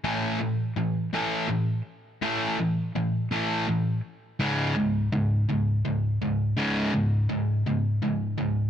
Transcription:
\new Staff \with { instrumentName = "Overdriven electric guitar" } { \clef bass \time 6/8 \key cis \minor \tempo 4. = 55 <a, e a>8 <a, e>8 <a, e>8 <a, e a>8 <a, e>8 r8 | <a, e a>8 <a, e>8 <a, e>8 <a, e a>8 <a, e>8 r8 | <cis, gis, cis>8 <cis, gis,>8 <cis, gis,>8 <cis, gis,>8 <cis, gis,>8 <cis, gis,>8 | <cis, gis, cis>8 <cis, gis,>8 <cis, gis,>8 <cis, gis,>8 <cis, gis,>8 <cis, gis,>8 | }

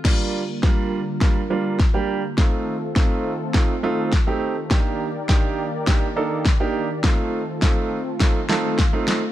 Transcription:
<<
  \new Staff \with { instrumentName = "Analog synth pad" } { \time 4/4 \key bes \major \tempo 4 = 103 << { <g bes f' bes'>1 | <a c' f' a'>1 | <bes g' bes' d''>1 | <a c' f' a'>1 | } \\ { d1 | ees1~ | ees1~ | ees1 | } >> }
  \new Staff \with { instrumentName = "Grand piano" } { \time 4/4 \key bes \major <g bes d' f'>8 r8 <g bes d' f'>8 r8 <g bes d' f'>16 r16 <g bes d' f'>8 r16 <g bes d' g'>8 r16 | <a c' ees' f'>8 r8 <a c' ees' f'>8 r8 <a c' ees' f'>16 r16 <a c' ees' f'>8 r16 <a c' ees' g'>8 r16 | <bes d' ees' g'>8 r8 <bes d' ees' g'>8 r8 <bes d' ees' g'>16 r16 <bes d' ees' a'>8 r16 <bes d' ees' g'>8 r16 | <a c' ees' f'>8 r8 <a c' ees' f'>8 r8 <a c' ees' f'>16 r16 <a c' ees' f' a''>8 r16 <a c' ees' f'>8 r16 | }
  \new DrumStaff \with { instrumentName = "Drums" } \drummode { \time 4/4 <cymc bd sn>4 <bd sn>4 <bd sn>4 <bd sn>4 | <bd sn>4 <bd sn>4 <bd sn>4 <bd sn>4 | <bd sn>4 <bd sn>4 <bd sn>4 <bd sn>4 | <bd sn>4 <bd sn>4 <bd sn>8 sn8 <bd sn>8 sn8 | }
>>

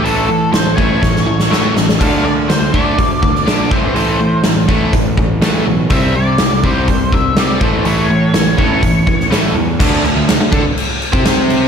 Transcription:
<<
  \new Staff \with { instrumentName = "Lead electric guitar" } { \time 4/4 \key a \phrygian \tempo 4 = 123 a'4 c''8 cis''2 r8 | f''8 d''8 c''8 d''4~ d''16 d''8. c''8~ | c''4 r2. | e''8 d''4 c''4 e''8 d''8 c''8 |
cis''2. r4 | r1 | }
  \new Staff \with { instrumentName = "Overdriven electric guitar" } { \clef bass \time 4/4 \key a \phrygian <a, e a>8 <a, e>8 <a, e>8 <a, e a>8 <a, e>8 <a, e>8 <a, e a>8 <a, e>8 | <d a d'>8 <d a>8 <d a>8 <d a d'>8 <d a>8 <d a>8 <d a d'>8 <a, e a>8 | <a, e a>8 <a, e>8 <a, e>8 <a, e a>8 <a, e>8 <a, e>8 <a, e a>8 <a, e>8 | <c g c'>8 <c g>8 <c g>8 <c g c'>8 <c g>8 <c g>8 <c g c'>8 <a, e a>8 |
<a, e a>8 <a, e>8 <a, e>8 <a, e a>8 <a, e>8 <a, e>8 <a, e a>8 <a, e>8 | <d a d'>8 <d a>16 <d a>8 <d a>16 <d' a'>16 r4 <c' g' c''>4~ <c' g' c''>16 | }
  \new Staff \with { instrumentName = "Picked electric bass" } { \clef bass \time 4/4 \key a \phrygian a,,8 a,8 a,,8 a,,8 a,,4 a,,8 a,,8 | d,8 d8 d,8 d,8 d,4 bes,,8 a,,8 | a,,8 a,8 a,,8 a,,8 a,,4 a,,8 b,,8 | c,8 c8 c,8 c,8 c,4 c,8 a,,8 |
a,,8 a,8 a,,8 a,,8 a,,4 a,,8 e,8 | d,8 d,16 d,8 d,16 d16 r4 c4~ c16 | }
  \new DrumStaff \with { instrumentName = "Drums" } \drummode { \time 4/4 hho4 <hho sn>8 bd8 <bd sn>16 sn8 sn16 sn8 sn16 sn16 | <cymc hho bd>4 <hho sn>8 bd8 <hho bd>8 bd16 sn16 <hho sn>8 bd8 | hho4 <hho sn>8 bd8 <hho bd>8 bd8 <hho sn>4 | <hho bd>4 <hho sn>8 bd8 <hho bd>8 bd8 <hho sn>8 bd8 |
hho4 <hho sn>8 bd8 <hho bd>8 bd16 sn16 <hho sn>4 | <cymc bd>8 cymc8 <cymc sn>8 <cymc bd>8 cymc8 cymc16 bd16 <cymc sn>8 cymc8 | }
>>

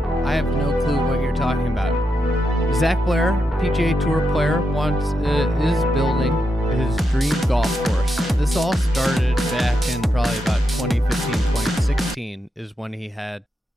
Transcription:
<<
  \new Staff \with { instrumentName = "Analog synth pad" } { \time 4/4 \key e \phrygian \tempo 4 = 138 <e b g' b'>8 r16 <e b g' b'>16 <e b g' b'>8 <e b g' b'>16 <e b g' b'>16 <e b g' b'>8 r8 <e b g' b'>8 r8 | <e b a' b'>8 r16 <e b a' b'>16 <e b a' b'>8 <e b a' b'>16 <e b a' b'>16 <e b a' b'>8 r8 <e b a' b'>8 r8 | <d b g' b'>8 r16 <d b g' b'>16 <d b g' b'>8 <d b g' b'>16 <d b g' b'>16 <d b g' b'>8 r8 <d b g' b'>8 r8 | <e b a' b'>8 r16 <e b a' b'>16 <e b a' b'>8 <e b a' b'>16 <e b a' b'>16 <e b a' b'>8 r8 <e b a' b'>8 r8 |
<e b g' b'>8 r16 <e b g' b'>16 <e b g' b'>8 <e b g' b'>16 <e b g' b'>16 <e b g' b'>8 r8 <e b g' b'>8 r8 | <e b a' b'>8 r16 <e b a' b'>16 <e b a' b'>8 <e b a' b'>16 <e b a' b'>16 <e b a' b'>8 r8 <e b a' b'>8 r8 | <d b g' b'>8 r16 <d b g' b'>16 <d b g' b'>8 <d b g' b'>16 <d b g' b'>16 <d b g' b'>8 r8 <d b g' b'>8 r8 | }
  \new Staff \with { instrumentName = "Analog synth bass" } { \clef bass \time 4/4 \key e \phrygian e,,1 | a,,1 | g,,1 | a,,1 |
r1 | r1 | r1 | }
  \new DrumStaff \with { instrumentName = "Drums" } \drummode { \time 4/4 r4 r4 r4 r4 | r4 r4 r4 r4 | r4 r4 r4 r4 | r4 r4 r4 r4 |
<hh bd sn>8 hho16 <hh sn>16 <hh bd>8 <hho sn>16 hh16 <hh bd sn>8 hho16 <hh sn>16 <hh bd>8 hho16 hh16 | <hh bd sn>8 hho16 <hh sn>16 <hh bd>8 <hho sn>16 hh16 <hh bd sn>8 hho16 hh16 <hh bd>8 <hho sn>16 hh16 | <hh bd sn>8 hho16 hh16 <hh bd>8 <hho sn>16 hh16 <hh bd sn>8 hho16 <hh sn>16 <hh bd>8 <hho sn>16 hh16 | }
>>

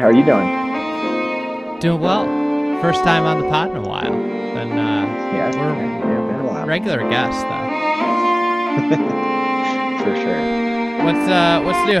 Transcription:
<<
  \new Staff \with { instrumentName = "Cello" } { \time 6/8 \key bes \major \tempo 4. = 60 c'4 ees'4. r8 | d'4 fis'4. r8 | bes4 d'8 c'4 bes8 | a4. c'4 ees'8 |
f'4 d'8 c'4. | bes4. d'4 f'8 | }
  \new Staff \with { instrumentName = "Grand piano" } { \time 6/8 \key bes \major <bes c' ees' f' c''>4. <bes c' ees' f' c''>4. | <a c' d' fis' bes' c''>4. <a c' d' fis' ces'' c''>4. | <g bes d' f' a' bes'>4. <g bes d' f' g'>4. | <a c' ees' f' c''>4. <a c' ees' f' d''>4. |
<des' d' f' bes'>4. <aes bes d' f' bes'>4. | <ees' g' bes'>4. <b d' f' g' d''>4. | }
  \new Staff \with { instrumentName = "Grand piano" } { \clef bass \time 6/8 \key bes \major <f,, f,>2. | <d, d>2. | <g,, g,>2. | <f,, f,>2. |
<bes,, bes,>4. <d, d>4. | <ees, ees>4. <g,, g,>4. | }
>>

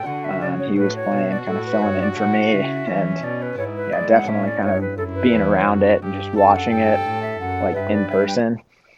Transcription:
<<
  \new Staff \with { instrumentName = "Flute" } { \time 3/4 \key a \mixolydian \tempo 4 = 86 fis''16 e''16 d''16 cis''16 b'16 cis''8 d''16 a'16 b'16 cis''16 d''16 | fis''8 e''4 d''16 b'16 cis''16 b'16 d''16 fis''16 | e''16 d''16 cis''16 b'16 a'16 b'8 cis''16 r4 | \key d \mixolydian a''16 fis''16 g''8. e''16 fis''8 e''16 d''16 e''16 g''16 | }
  \new Staff \with { instrumentName = "Trumpet" } { \time 3/4 \key a \mixolydian fis'4 fis'2~ | fis'4 cis'4 e'4 | cis'8 r8 e'4 fis'8 g'8 | \key d \mixolydian a'2 b'4 | }
  \new Staff \with { instrumentName = "Lute" } { \time 3/4 \key a \mixolydian <a d' a'>2. | <cis' e' a'>2 <b e' b'>4 | <cis' e' a'>2. | \key d \mixolydian <a d' a'>2 <b d' g'>4 | }
  \new Staff \with { instrumentName = "Lute" } { \clef bass \time 3/4 \key a \mixolydian d8 cis8 a,8 b,8 a,8 g,8 | a,8 cis8 e8 b,8 gis,8 gis8 | a,8 g,8 fis,8 e,8 fis,8 g,8 | \key d \mixolydian fis,8 g,8 a,8 fis,8 g,8 g8 | }
  \new Staff \with { instrumentName = "Cello" } { \clef bass \time 3/4 \key a \mixolydian d8 cis8 a,8 b,8 a,8 g,8 | a,8 cis8 e8 b,8 gis,8 gis8 | a,8 g,8 fis,8 e,8 fis,8 g,8 | \key d \mixolydian fis,8 g,8 a,8 fis,8 g,8 g8 | }
>>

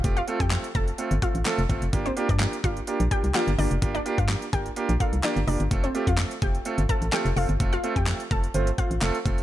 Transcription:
<<
  \new Staff \with { instrumentName = "Synth pluck" } { \time 4/4 \key f \mixolydian \tempo 4 = 127 r16 <f' f''>16 r16 <g' g''>8 r16 <a' a''>16 r8. <f' f''>8 r4 | r16 <c' c''>16 r16 <d' d''>8 r16 <f' f''>16 r8. <g' g''>8 <f' f''>16 r16 <d' d''>16 r16 | r16 <d' d''>16 r16 <f' f''>8 r16 <g' g''>16 r8. <f' f''>8 <d' d''>16 r16 <d' d''>16 r16 | r16 <c' c''>16 r16 <f' f''>8 r16 <g' g''>16 r8. <a' a''>8 <g' g''>16 r16 <f' f''>16 r16 |
r16 <f' f''>16 r16 <g' g''>8 r16 <a' a''>16 r8. <f' f''>8 r4 | }
  \new Staff \with { instrumentName = "Grand piano" } { \time 4/4 \key f \mixolydian <a c' f' g'>8 <a c' f' a'>8 <a c' f' a'>8 <a c' f' a'>8 <a c' f' a'>8 <a c' f' a'>8 <a c' f' a'>8 <a c' f' a'>8 | <bes d' f' g'>8 <bes d' f' g'>8 <bes d' f' g'>8 <bes d' f' g'>8 <bes d' f' g'>8 <bes d' f' g'>8 <bes d' f' g'>8 <bes d' f' g'>8 | <bes d' f' g'>8 <bes d' f' g'>8 <bes d' f' g'>8 <bes d' f' bes'>8 <bes d' f' g'>8 <bes d' f' a'>8 <bes d' f' g'>8 <bes d' f' g'>8 | <a c' f' a'>8 <a c' f' g'>8 <a c' f' a'>8 <a c' f' a'>8 <a c' f' a'>8 <a c' f' a'>8 <a c' f' a'>8 <a c' f' a'>8 |
<a c' f' a'>8 <a c' f' a'>8 <a c' f' a'>8 <a c' f' a'>8 <a c' f' c''>8 <a c' f' c''>8 <a c' f' a'>8 <a c' f' a'>8 | }
  \new Staff \with { instrumentName = "FM bass" } { \clef bass \time 4/4 \key f \mixolydian f,,8 r16 f,8 r16 f,,8 r16 g,,16 r16 a,,16 r16 f,,16 g,,16 f,,16 | g,,8 r16 g,8 r16 g,,8 r16 bes,,16 r16 c,16 r16 g,,16 g,,16 f,,16 | g,,8 r16 g,8 r16 g,,8 r16 bes,,16 r16 c,16 r16 g,,16 f,,16 g,,16 | f,,8 r16 f,8 r16 f,,8 r16 g,,16 r16 a,,16 r16 f,,16 f,,16 g,,16 |
f,,8 r16 f,8 r16 f,,8 g,,8 a,,16 a,,16 f,,16 r16 f,,8 | }
  \new DrumStaff \with { instrumentName = "Drums" } \drummode { \time 4/4 <hh bd>16 hh16 hh16 <hh bd>16 <hc hh sn>16 hh16 <hh bd>16 hh16 hh16 hh16 <hh bd>16 hh16 <hc hh sn>16 hh16 <hh bd>16 hh16 | <hh bd>16 hh16 hh16 <hh bd>16 <hc hh sn>16 hh16 <hh bd>16 hh16 hh16 hh16 <hh bd>16 hh16 <hc hh sn>16 hh16 hho16 hh16 | <hh bd>16 hh16 hh16 <hh bd>16 <hc hh sn>16 hh16 <hh bd>16 hh16 hh16 hh16 <hh bd>16 hh16 <hc hh sn>16 hh16 hho16 hh16 | <hh bd>16 hh16 hh16 <hh bd>16 <hc hh sn>16 hh16 <hh bd>16 hh16 hh16 hh16 <hh bd>16 hh16 <hc hh sn>16 hh16 hho16 hh16 |
<hh bd>16 hh16 hh16 <hh bd>16 <hc hh sn>16 hh16 <hh bd>16 hh16 hh16 hh16 <hh bd>16 hh16 <hc hh sn>16 hh16 <hh bd>16 hh16 | }
>>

